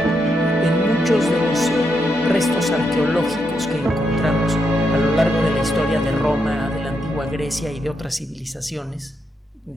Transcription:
Already playing: string section E3, grand piano A4 D5
0.04 grand piano E3 A3 D4, string section B3 D4 A4 B4
3.85 grand piano A1 A3 G#4, string section E3 A3 C#4 G#4 C#5
3.90 grand piano C#5

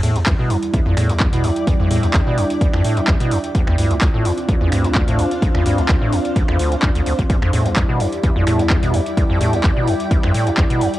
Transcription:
Already playing: analog synth pad G3 E4 D5, ambient pad E4
0.03 analog synth bass E2, acid bass A2, open hi-hat
0.16 acid bass E2, analog synth bass E2, closed hi-hat
0.20 ambient pad D5
0.26 acid bass E2, kick, clap, closed hi-hat
0.39 acid bass B2
0.50 acid bass F2, open hi-hat
0.62 closed hi-hat
0.73 acid bass E2, ambient pad G5, kick, closed hi-hat
0.86 analog synth bass E1, acid bass F2
0.97 analog synth bass E2, acid bass A2, finger snap, open hi-hat
1.09 acid bass E2, closed hi-hat
1.20 acid bass E2, kick, clap
1.33 acid bass B2, closed hi-hat
1.44 acid bass F2, open hi-hat
1.56 closed hi-hat
1.67 acid bass E2, analog synth pad D4, kick, closed hi-hat
1.80 acid bass F2
1.91 analog synth bass E2, acid bass A2, open hi-hat
2.03 analog synth bass E2, acid bass E2, closed hi-hat
2.14 acid bass E2, kick, clap, closed hi-hat
2.27 acid bass B2
2.38 acid bass F2, open hi-hat
2.50 closed hi-hat
2.61 acid bass E2, kick, closed hi-hat
2.73 acid bass F2, analog synth bass G2, finger snap
2.84 acid bass A2, open hi-hat
2.97 acid bass E2, closed hi-hat
3.07 acid bass E2, kick, clap
3.20 acid bass B2, closed hi-hat
3.31 acid bass F2, open hi-hat
3.44 closed hi-hat
3.55 acid bass D2, analog synth bass D2, analog synth pad C4 F4, ambient pad D4, kick, closed hi-hat
3.67 acid bass E2, finger snap
3.77 analog synth bass D2, acid bass G2, ambient pad C5, open hi-hat
3.91 analog synth bass D2, acid bass D2, closed hi-hat
4.01 acid bass D2, ambient pad F5, kick, clap, closed hi-hat
4.14 acid bass A2
4.25 acid bass E2, open hi-hat
4.38 closed hi-hat
4.49 acid bass D2, kick, closed hi-hat
4.61 analog synth bass D1, acid bass E2
4.72 analog synth bass D2, acid bass G2, finger snap, open hi-hat
4.84 acid bass D2, closed hi-hat
4.95 acid bass D2, kick, clap
5.08 acid bass A2, closed hi-hat
5.19 acid bass E2, open hi-hat
5.31 closed hi-hat
5.42 acid bass D2, kick, closed hi-hat
5.55 acid bass E2, finger snap
5.66 analog synth bass D2, acid bass G2, open hi-hat
5.78 acid bass D2, analog synth bass D2, closed hi-hat
5.89 acid bass D2, kick, clap, closed hi-hat
6.02 acid bass A2
6.13 acid bass E2, open hi-hat
6.25 closed hi-hat
6.36 acid bass D2, kick, closed hi-hat
6.48 acid bass E2, analog synth bass F2, finger snap
6.59 acid bass D2, open hi-hat
6.72 acid bass C2, closed hi-hat
6.82 acid bass E2, kick, clap
6.95 acid bass D2, closed hi-hat
7.06 acid bass D2, open hi-hat
7.19 acid bass D2, kick, closed hi-hat
7.30 analog synth bass E2, acid bass E2, analog synth pad G3 E4 D5, ambient pad E4, kick, closed hi-hat
7.42 acid bass F2, finger snap
7.53 analog synth bass E2, acid bass A2, open hi-hat
7.66 acid bass E2, analog synth bass E2, closed hi-hat
7.74 acid bass E2, ambient pad D5, kick, clap, closed hi-hat
7.89 acid bass B2
8.00 acid bass F2, open hi-hat
8.12 closed hi-hat
8.23 acid bass E2, kick, closed hi-hat
8.36 analog synth bass E1, acid bass F2, ambient pad G5
8.47 analog synth bass E2, acid bass A2, finger snap, open hi-hat
8.59 acid bass E2, closed hi-hat
8.70 acid bass E2, kick, clap
8.83 acid bass B2, closed hi-hat
8.94 acid bass F2, open hi-hat
9.06 closed hi-hat
9.17 acid bass E2, kick, closed hi-hat
9.30 acid bass F2
9.41 analog synth bass E2, acid bass A2, open hi-hat
9.53 acid bass E2, analog synth bass E2, closed hi-hat
9.64 acid bass E2, kick, clap, closed hi-hat
9.77 acid bass B2
9.88 acid bass F2, open hi-hat
10.00 closed hi-hat
10.11 acid bass E2, kick, closed hi-hat
10.23 acid bass F2, analog synth bass G2, finger snap
10.34 acid bass A2, open hi-hat
10.47 acid bass E2, closed hi-hat
10.57 acid bass E2, kick, clap
10.70 acid bass B2, closed hi-hat
10.81 acid bass F2, open hi-hat
10.94 closed hi-hat

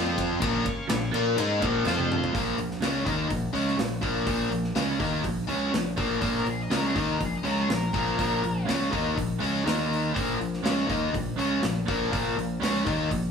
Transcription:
Already playing: picked electric bass F2, overdriven electric guitar F3 C4 F4, tonewheel organ C4 F4 C5
0.18 kick, ride
0.42 picked electric bass A#1, overdriven electric guitar A#2 F3 A#3, tonewheel organ A#3 C#4 F4 C#5, kick, ride
0.65 muted picked electric bass stroke, muted overdriven electric guitar stroke, kick, ride
0.89 picked electric bass A#1, overdriven electric guitar A#2 F3, snare, clap, ride
1.12 picked electric bass A#2, overdriven electric guitar A#3 F4 A#4, ride
1.16 overdriven electric guitar A#4
1.38 picked electric bass G#2, overdriven electric guitar G#3 D#4 G#4, ride
1.62 picked electric bass A#1, overdriven electric guitar A#2 F3 A#3, kick, ride
1.85 picked electric bass F2, overdriven electric guitar F3 C4 F4, tonewheel organ C4 F4 C5, snare, clap
1.99 high tom
2.12 mid tom
2.24 floor tom
2.34 picked electric bass A#1, overdriven electric guitar A#2 F3 A#3, kick, open hi-hat
2.57 picked electric bass A#1, overdriven electric guitar A#2 F3, open hi-hat
2.71 snare
2.82 picked electric bass C#2, overdriven electric guitar C#3 G#3 C#4, snare, open hi-hat
3.06 picked electric bass D#2, overdriven electric guitar D#3 A#3 D#4, kick, open hi-hat
3.29 picked electric bass A#1, overdriven electric guitar A#2 F3, kick, open hi-hat
3.53 picked electric bass C#2, overdriven electric guitar C#3 G#3 C#4, open hi-hat
3.68 snare
3.77 picked electric bass A#1, overdriven electric guitar A#2 F3, snare, open hi-hat
4.01 picked electric bass A#1, overdriven electric guitar A#2 F3 A#3, kick, open hi-hat
4.26 picked electric bass A#1, overdriven electric guitar A#2 F3 A#3, kick, open hi-hat
4.50 picked electric bass A#1, overdriven electric guitar A#2 F3, open hi-hat
4.64 snare
4.75 picked electric bass C#2, overdriven electric guitar C#3 G#3 C#4, snare, open hi-hat
4.99 picked electric bass D#2, overdriven electric guitar D#3 A#3 D#4, kick, open hi-hat
5.23 picked electric bass A#1, overdriven electric guitar A#2 F3, kick, open hi-hat
5.47 picked electric bass C#2, overdriven electric guitar C#3 G#3 C#4, open hi-hat
5.73 picked electric bass A#1, overdriven electric guitar A#2 F3, snare, open hi-hat
5.97 picked electric bass A#1, overdriven electric guitar A#2 F3 A#3, kick, open hi-hat
6.21 picked electric bass A#1, overdriven electric guitar A#2 F3 A#3, kick, open hi-hat
6.26 lead electric guitar D#5
6.38 lead electric guitar A#4
6.46 picked electric bass A#1, overdriven electric guitar A#2 F3, open hi-hat
6.50 lead electric guitar G#4
6.63 lead electric guitar D#5
6.70 picked electric bass C#2, overdriven electric guitar C#3 G#3 C#4, snare, open hi-hat
6.76 lead electric guitar A#4
6.87 lead electric guitar G#4
6.95 picked electric bass D#2, overdriven electric guitar D#3 A#3 D#4, kick, open hi-hat
6.99 lead electric guitar D#5
7.12 lead electric guitar A#4
7.19 picked electric bass A#1, overdriven electric guitar A#2 F3, kick, open hi-hat
7.25 lead electric guitar G#4
7.38 lead electric guitar D#5
7.43 picked electric bass C#2, overdriven electric guitar C#3 G#3 C#4, open hi-hat
7.50 lead electric guitar A#4
7.63 lead electric guitar G#4
7.69 picked electric bass A#1, overdriven electric guitar A#2 F3, snare, open hi-hat
7.74 lead electric guitar A#4
7.93 picked electric bass A#1, overdriven electric guitar A#2 F3 A#3, kick, open hi-hat
8.19 picked electric bass A#1, overdriven electric guitar A#2 F3 A#3, kick, open hi-hat
8.44 picked electric bass A#1, overdriven electric guitar A#2 F3, open hi-hat
8.68 picked electric bass C#2, overdriven electric guitar C#3 G#3 C#4, snare, open hi-hat
8.92 picked electric bass D#2, overdriven electric guitar D#3 A#3 D#4, kick, open hi-hat
9.16 picked electric bass A#1, overdriven electric guitar A#2 F3, kick, open hi-hat
9.40 picked electric bass C#2, overdriven electric guitar C#3 G#3 C#4, open hi-hat
9.66 picked electric bass D#2, overdriven electric guitar D#3 A#3 D#4, snare, open hi-hat
9.93 open hi-hat
10.14 picked electric bass A#1, overdriven electric guitar A#2 F3 A#3, kick, open hi-hat
10.39 picked electric bass A#1, overdriven electric guitar A#2 F3, open hi-hat
10.54 snare
10.64 picked electric bass C#2, overdriven electric guitar C#3 G#3 C#4, snare, open hi-hat
10.89 picked electric bass D#2, overdriven electric guitar D#3 A#3 D#4, kick, open hi-hat
11.14 picked electric bass A#1, overdriven electric guitar A#2 F3, kick, open hi-hat
11.38 picked electric bass C#2, overdriven electric guitar C#3 G#3 C#4, open hi-hat
11.62 picked electric bass A#1, overdriven electric guitar A#2 F3, snare, open hi-hat
11.88 picked electric bass A#1, overdriven electric guitar A#2 F3 A#3, kick, open hi-hat
12.12 picked electric bass A#1, overdriven electric guitar A#2 F3 A#3, kick, open hi-hat
12.36 picked electric bass A#1, overdriven electric guitar A#2 F3, open hi-hat
12.61 picked electric bass C#2, overdriven electric guitar C#3 G#3 C#4, snare, open hi-hat
12.85 picked electric bass D#2, overdriven electric guitar D#3 A#3 D#4, kick, open hi-hat
13.11 picked electric bass A#1, overdriven electric guitar A#2 F3, kick, open hi-hat

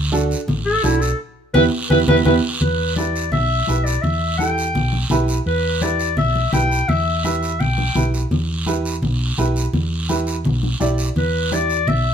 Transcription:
Already playing: fingered electric bass D2
0.12 upright piano D4 F#4 A4, high conga, short guiro
0.31 short guiro
0.48 fingered electric bass A1, low conga, long guiro
0.65 clarinet A4
0.83 fingered electric bass B1, upright piano D4 F#4 A4, clarinet E4, high conga, short guiro
1.01 clarinet A4, short guiro
1.54 fingered electric bass E2, upright piano B3 E4 G4, clarinet B4, low conga, long guiro
1.90 fingered electric bass E2, upright piano B3 E4 G4, clarinet B4, low conga
2.08 fingered electric bass E2, upright piano B3 E4 G4, clarinet B4, low conga, long guiro
2.25 fingered electric bass E2, upright piano B3 E4 G4, clarinet B4, low conga, long guiro
2.61 fingered electric bass E2, clarinet B4, low conga, long guiro
2.96 upright piano E4 G4 B4, clarinet D5, high conga, short guiro
3.16 short guiro
3.32 fingered electric bass B1, clarinet E5, low conga, long guiro
3.67 fingered electric bass B1, upright piano E4 G4 B4, high conga, short guiro
3.84 clarinet D5, short guiro
4.02 fingered electric bass E2, clarinet E5, low conga, long guiro
4.38 upright piano E4 G4 A4, clarinet G5, high conga, short guiro
4.58 short guiro
4.75 fingered electric bass B1, low conga, long guiro
4.93 high conga
5.10 fingered electric bass B1, upright piano E4 G4 B4, high conga, low conga, short guiro
5.28 short guiro
5.46 fingered electric bass E2, clarinet B4, long guiro
5.81 upright piano E4 G4 B4, clarinet D5, high conga, short guiro
5.99 short guiro
6.17 fingered electric bass B1, clarinet E5, low conga, long guiro
6.35 high conga
6.53 fingered electric bass B1, upright piano E4 G4 B4, clarinet G5, high conga, low conga, short guiro
6.72 short guiro
6.89 fingered electric bass E2, clarinet E5, low conga, long guiro
7.24 upright piano E4 G4 B4, clarinet E5, high conga, short guiro
7.43 short guiro
7.60 fingered electric bass B1, clarinet G5, low conga, long guiro
7.78 high conga
7.95 fingered electric bass B1, upright piano E4 G4 B4, high conga, low conga, short guiro
8.14 short guiro
8.31 fingered electric bass E2, low conga, long guiro
8.66 upright piano E4 G4 B4, high conga, short guiro
8.85 short guiro
9.02 fingered electric bass B1, low conga, long guiro
9.38 fingered electric bass B1, upright piano E4 G4 B4, high conga, short guiro
9.56 short guiro
9.73 fingered electric bass E2, low conga, long guiro
10.09 upright piano E4 G4 B4, high conga, short guiro
10.27 short guiro
10.45 fingered electric bass B1, low conga, long guiro
10.63 high conga
10.80 fingered electric bass B1, upright piano E4 G4 D5, high conga, short guiro
10.98 short guiro
11.16 fingered electric bass E2, clarinet B4, low conga, long guiro
11.52 upright piano E4 G4 D5, clarinet D5, high conga, short guiro
11.70 short guiro
11.87 fingered electric bass B1, clarinet E5, low conga, long guiro

